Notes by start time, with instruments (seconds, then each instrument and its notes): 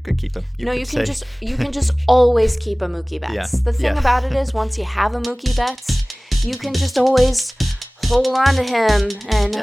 0.10 analog synth bass F1
1.82 analog synth bass D2
3.53 analog synth bass C2
5.25 closed hi-hat
5.46 analog synth bass F1, open hi-hat
5.57 closed hi-hat
5.67 closed hi-hat
5.78 closed hi-hat
5.89 analog synth bass F1, open hi-hat
5.99 closed hi-hat
6.10 closed hi-hat
6.32 analog synth bass F1, open hi-hat
6.42 closed hi-hat
6.53 closed hi-hat
6.64 closed hi-hat
6.74 analog synth bass F2, open hi-hat
6.85 closed hi-hat
6.96 closed hi-hat
7.07 closed hi-hat
7.17 analog synth bass F1, open hi-hat
7.28 closed hi-hat
7.39 closed hi-hat
7.50 closed hi-hat
7.60 analog synth bass F1, open hi-hat
7.71 closed hi-hat
7.82 closed hi-hat
8.03 analog synth bass F1, open hi-hat
8.14 closed hi-hat
8.25 closed hi-hat
8.35 closed hi-hat
8.46 analog synth bass F2, open hi-hat
8.57 closed hi-hat
8.67 closed hi-hat
8.89 analog synth bass A#1, open hi-hat
9.00 closed hi-hat
9.10 closed hi-hat
9.21 closed hi-hat
9.32 analog synth bass A#1, open hi-hat
9.42 closed hi-hat
9.53 closed hi-hat